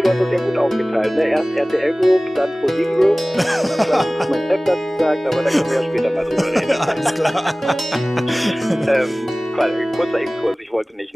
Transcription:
X:1
M:4/4
L:1/16
Q:1/4=91
K:E
V:1 name="Steel-string acoustic guitar"
[B,,A,EF]2 E2 A,2 E2 F2 E2 F2 E2 | [E,G]2 C D B,2 D2 G2 D2 G2 D2 | [E,G]2 D2 B,2 D2 G2 D2 G2 C D | [B,,F]2 E2 A,2 E2 F2 E2 F2 E2 |]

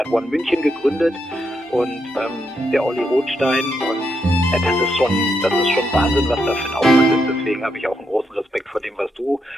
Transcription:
X:1
M:4/4
L:1/16
Q:1/4=141
K:C
V:1 name="Violin"
c'3 b a2 g2 g2 a2 g3 f | g3 b a3 g f8 | d'3 c' b2 a2 a2 c'2 c'3 a | b3 c' b2 a2 b2 b2 d'4 |
c'2 z12 z2 |]
V:2 name="Violin"
z4 G4 z4 G4 | z4 G4 z4 G4 | z4 G4 z4 A4 | z4 G4 z4 G4 |
G2 z12 z2 |]
V:3 name="Viola"
z4 E4 z4 E4 | z4 D4 z4 D4 | z4 E4 z4 F4 | z4 F4 z4 F4 |
E2 z12 z2 |]
V:4 name="Cello" clef=bass
C,4 z4 G,,4 z4 | C,4 z4 C,4 z4 | C,4 z4 F,,4 z4 | G,,4 z4 D,,4 z4 |
C,2 z12 z2 |]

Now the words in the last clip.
hat One München gegründet und ähm, der Olli Rothstein und äh, das ist schon, das ist schon Wahnsinn, was da für ein Aufwand ist. Deswegen habe ich auch einen großen Respekt vor dem, was du